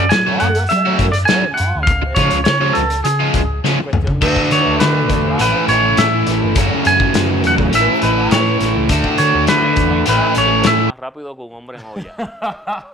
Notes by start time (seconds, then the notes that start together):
Already playing: D5
0.09 G#5, muted overdriven electric guitar stroke, snare, closed hi-hat
0.14 F#3
0.26 F#3 A3 C#4 F#4
0.40 F#2 F#5, closed hi-hat
0.55 closed hi-hat
0.69 F#3 E5, muted overdriven electric guitar stroke, closed hi-hat
0.85 F#3 A3 C#4 F#4
0.99 F#2, kick, closed hi-hat
1.12 D5, closed hi-hat
1.25 G#5, snare, closed hi-hat
1.30 F#3 A3 C#4 F#4
1.44 muted overdriven electric guitar stroke
1.54 F#5, closed hi-hat
1.60 F#2
1.75 D2
1.83 F5, closed hi-hat
1.87 C#2, kick
2.02 muted overdriven electric guitar stroke
2.15 C#3 F3 G#3 C#4 F4 C#5, kick, closed hi-hat
2.31 C#2, closed hi-hat
2.44 C#3 C#5, muted overdriven electric guitar stroke, snare, closed hi-hat
2.61 F3 G#3 C#4 F4
2.73 C#2 A4, closed hi-hat
2.90 closed hi-hat
3.04 C#3 G#4, muted overdriven electric guitar stroke, closed hi-hat
3.20 F3 G#3 C#4 F4
3.34 C#2, kick, closed hi-hat
3.64 C#3 F3 G#3 C#4 F4, snare
3.80 muted overdriven electric guitar stroke
3.93 C#2, mid tom
4.07 C#3, kick
4.21 D2 D3 A3 D4 F#4, kick, crash
4.36 kick
4.51 D3 C#5, closed hi-hat
4.66 D2
4.80 D3 B4, snare, closed hi-hat
5.10 E2, kick, closed hi-hat
5.39 A1 A2 E3 A3 C#4 E4 B4, closed hi-hat
5.68 A1 C#5, closed hi-hat
5.97 A2 E5, snare, closed hi-hat
6.27 A1, snare, closed hi-hat
6.43 G1
6.56 F#1 F#2 C#3 F#3 A3 C#4 F#4, kick, closed hi-hat
6.85 F#2 G#5, closed hi-hat
7.00 F#1, kick
7.14 F#2, snare, closed hi-hat
7.44 E2 F#5, closed hi-hat
7.58 kick
7.73 A1 A2 E3 A3 C#4 E4 E5, closed hi-hat
8.02 A1 B4, closed hi-hat
8.31 A2 C#5, snare, closed hi-hat
8.61 A1, snare, closed hi-hat
8.76 C#2
8.89 D2 D3 A3 D4 F#4, kick, closed hi-hat
9.04 kick
9.18 D3 C#5, closed hi-hat
9.34 D2
9.47 D3 B4, snare, closed hi-hat
9.76 E2, kick, closed hi-hat
10.06 A1 A2 E3 A3 C#4 E4 B4, closed hi-hat
10.35 A1 C#5, closed hi-hat
10.64 A2 E5, snare, closed hi-hat